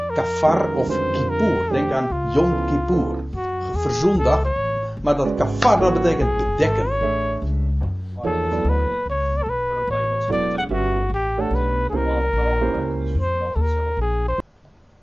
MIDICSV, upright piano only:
0, 0, Header, 1, 2, 480
1, 0, Start_track
1, 0, Tempo, 409556
1, 1024, Time_signature, 3, 2, 24, 8
1, 16880, End_track
2, 0, Start_track
2, 0, Title_t, "Upright piano"
2, 0, Program_c, 0, 0
2, 542, Note_on_c, 0, 51, 54
2, 548, Note_on_c, 0, 56, 49
2, 552, Note_on_c, 0, 61, 51
2, 555, Note_on_c, 0, 71, 59
2, 558, Note_on_c, 0, 66, 50
2, 828, Note_off_c, 0, 51, 0
2, 831, Note_off_c, 0, 56, 0
2, 833, Note_off_c, 0, 61, 0
2, 834, Note_off_c, 0, 71, 0
2, 836, Note_off_c, 0, 66, 0
2, 854, Note_on_c, 0, 50, 52
2, 855, Note_on_c, 0, 55, 53
2, 860, Note_on_c, 0, 60, 51
2, 866, Note_on_c, 0, 70, 65
2, 867, Note_on_c, 0, 65, 49
2, 1030, Note_on_c, 0, 51, 54
2, 1039, Note_on_c, 0, 61, 47
2, 1040, Note_on_c, 0, 56, 46
2, 1042, Note_on_c, 0, 66, 48
2, 1046, Note_on_c, 0, 71, 58
2, 1274, Note_off_c, 0, 50, 0
2, 1275, Note_off_c, 0, 55, 0
2, 1278, Note_off_c, 0, 60, 0
2, 1280, Note_off_c, 0, 70, 0
2, 1281, Note_off_c, 0, 65, 0
2, 1312, Note_off_c, 0, 51, 0
2, 1317, Note_off_c, 0, 56, 0
2, 1317, Note_off_c, 0, 61, 0
2, 1318, Note_off_c, 0, 66, 0
2, 1320, Note_off_c, 0, 71, 0
2, 1343, Note_on_c, 0, 50, 53
2, 1350, Note_on_c, 0, 55, 46
2, 1351, Note_on_c, 0, 60, 44
2, 1354, Note_on_c, 0, 65, 49
2, 1357, Note_on_c, 0, 70, 56
2, 1759, Note_off_c, 0, 50, 0
2, 1763, Note_off_c, 0, 55, 0
2, 1763, Note_off_c, 0, 60, 0
2, 1765, Note_off_c, 0, 65, 0
2, 1766, Note_off_c, 0, 70, 0
2, 1991, Note_on_c, 0, 57, 46
2, 1992, Note_on_c, 0, 51, 54
2, 1995, Note_on_c, 0, 67, 47
2, 1998, Note_on_c, 0, 62, 49
2, 2005, Note_on_c, 0, 72, 60
2, 2273, Note_off_c, 0, 51, 0
2, 2273, Note_off_c, 0, 57, 0
2, 2275, Note_off_c, 0, 67, 0
2, 2276, Note_off_c, 0, 62, 0
2, 2280, Note_off_c, 0, 72, 0
2, 2937, Note_on_c, 0, 53, 50
2, 2941, Note_on_c, 0, 59, 46
2, 2947, Note_on_c, 0, 64, 51
2, 2951, Note_on_c, 0, 61, 46
2, 2951, Note_on_c, 0, 69, 59
2, 3226, Note_off_c, 0, 53, 0
2, 3228, Note_off_c, 0, 59, 0
2, 3231, Note_off_c, 0, 64, 0
2, 3233, Note_off_c, 0, 61, 0
2, 3233, Note_off_c, 0, 69, 0
2, 3421, Note_on_c, 0, 53, 52
2, 3427, Note_on_c, 0, 59, 48
2, 3427, Note_on_c, 0, 61, 48
2, 3432, Note_on_c, 0, 64, 51
2, 3438, Note_on_c, 0, 69, 64
2, 3708, Note_off_c, 0, 53, 0
2, 3711, Note_off_c, 0, 59, 0
2, 3711, Note_off_c, 0, 61, 0
2, 3713, Note_off_c, 0, 64, 0
2, 3716, Note_off_c, 0, 69, 0
2, 6142, Note_on_c, 0, 56, 67
2, 6143, Note_on_c, 0, 49, 62
2, 6148, Note_on_c, 0, 66, 62
2, 6148, Note_on_c, 0, 71, 58
2, 6156, Note_on_c, 0, 74, 74
2, 6752, Note_off_c, 0, 56, 0
2, 6753, Note_off_c, 0, 49, 0
2, 6755, Note_off_c, 0, 66, 0
2, 6755, Note_off_c, 0, 71, 0
2, 6759, Note_off_c, 0, 74, 0
2, 6790, Note_on_c, 0, 59, 63
2, 6792, Note_on_c, 0, 54, 70
2, 6799, Note_on_c, 0, 64, 60
2, 6799, Note_on_c, 0, 69, 59
2, 6804, Note_on_c, 0, 73, 73
2, 7520, Note_off_c, 0, 54, 0
2, 7520, Note_off_c, 0, 59, 0
2, 7524, Note_off_c, 0, 64, 0
2, 7524, Note_off_c, 0, 69, 0
2, 7527, Note_off_c, 0, 73, 0
2, 8219, Note_on_c, 0, 57, 58
2, 8227, Note_on_c, 0, 62, 55
2, 8234, Note_on_c, 0, 73, 56
2, 8235, Note_on_c, 0, 68, 54
2, 8239, Note_on_c, 0, 76, 69
2, 8954, Note_off_c, 0, 57, 0
2, 8958, Note_off_c, 0, 62, 0
2, 8961, Note_off_c, 0, 73, 0
2, 8962, Note_off_c, 0, 68, 0
2, 8964, Note_off_c, 0, 76, 0
2, 9654, Note_on_c, 0, 53, 57
2, 9660, Note_on_c, 0, 58, 53
2, 9663, Note_on_c, 0, 63, 57
2, 9665, Note_on_c, 0, 68, 58
2, 9665, Note_on_c, 0, 73, 65
2, 9943, Note_off_c, 0, 53, 0
2, 9946, Note_off_c, 0, 58, 0
2, 9947, Note_off_c, 0, 63, 0
2, 9948, Note_off_c, 0, 68, 0
2, 9948, Note_off_c, 0, 73, 0
2, 9977, Note_on_c, 0, 54, 59
2, 9978, Note_on_c, 0, 59, 54
2, 9981, Note_on_c, 0, 64, 51
2, 9986, Note_on_c, 0, 74, 65
2, 9987, Note_on_c, 0, 69, 53
2, 10394, Note_off_c, 0, 54, 0
2, 10395, Note_off_c, 0, 59, 0
2, 10396, Note_off_c, 0, 64, 0
2, 10399, Note_off_c, 0, 69, 0
2, 10399, Note_off_c, 0, 74, 0
2, 12060, Note_on_c, 0, 54, 68
2, 12066, Note_on_c, 0, 59, 58
2, 12066, Note_on_c, 0, 64, 59
2, 12070, Note_on_c, 0, 69, 61
2, 12077, Note_on_c, 0, 74, 76
2, 12345, Note_off_c, 0, 54, 0
2, 12348, Note_off_c, 0, 59, 0
2, 12348, Note_off_c, 0, 64, 0
2, 12350, Note_off_c, 0, 69, 0
2, 12353, Note_off_c, 0, 74, 0
2, 12540, Note_on_c, 0, 61, 59
2, 12544, Note_on_c, 0, 66, 59
2, 12546, Note_on_c, 0, 55, 61
2, 12548, Note_on_c, 0, 76, 68
2, 12550, Note_on_c, 0, 71, 57
2, 12825, Note_off_c, 0, 61, 0
2, 12827, Note_off_c, 0, 66, 0
2, 12828, Note_off_c, 0, 55, 0
2, 12829, Note_off_c, 0, 76, 0
2, 12830, Note_off_c, 0, 71, 0
2, 13330, Note_on_c, 0, 57, 67
2, 13339, Note_on_c, 0, 67, 64
2, 13340, Note_on_c, 0, 62, 60
2, 13345, Note_on_c, 0, 73, 62
2, 13348, Note_on_c, 0, 78, 76
2, 13944, Note_off_c, 0, 57, 0
2, 13948, Note_off_c, 0, 67, 0
2, 13949, Note_off_c, 0, 62, 0
2, 13952, Note_off_c, 0, 73, 0
2, 13953, Note_off_c, 0, 78, 0
2, 13975, Note_on_c, 0, 58, 62
2, 13976, Note_on_c, 0, 61, 58
2, 13981, Note_on_c, 0, 67, 57
2, 13982, Note_on_c, 0, 64, 56
2, 13989, Note_on_c, 0, 72, 65
2, 14262, Note_off_c, 0, 58, 0
2, 14262, Note_off_c, 0, 61, 0
2, 14265, Note_off_c, 0, 64, 0
2, 14265, Note_off_c, 0, 67, 0
2, 14269, Note_off_c, 0, 72, 0
2, 14777, Note_on_c, 0, 58, 76
2, 14778, Note_on_c, 0, 61, 66
2, 14782, Note_on_c, 0, 64, 61
2, 14784, Note_on_c, 0, 67, 68
2, 14792, Note_on_c, 0, 72, 77
2, 15387, Note_off_c, 0, 58, 0
2, 15388, Note_off_c, 0, 61, 0
2, 15390, Note_off_c, 0, 64, 0
2, 15391, Note_off_c, 0, 67, 0
2, 15395, Note_off_c, 0, 72, 0
2, 16880, End_track
0, 0, End_of_file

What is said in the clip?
kafar of kippur. Denk aan Yom Kippur. Verzoendag. Maar dat kafar dat betekent bedekken. Maar dat is dan alleen een, een probleem wat zich in de theologie voordoet. Want in normaal taalgebruik is verzoenen altijd hetzelfde.